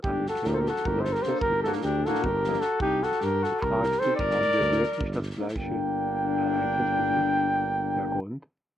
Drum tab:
SD |--ooo-oo--ooo-|--ooo-oo--ooo-|--ooo-o---ooo-|-ooooooo-ooo-o|
BD |o-------o-----|o-------o-----|o-------o-----|o-------o-----|

SD |--------------|--------------|
BD |o-------------|--------------|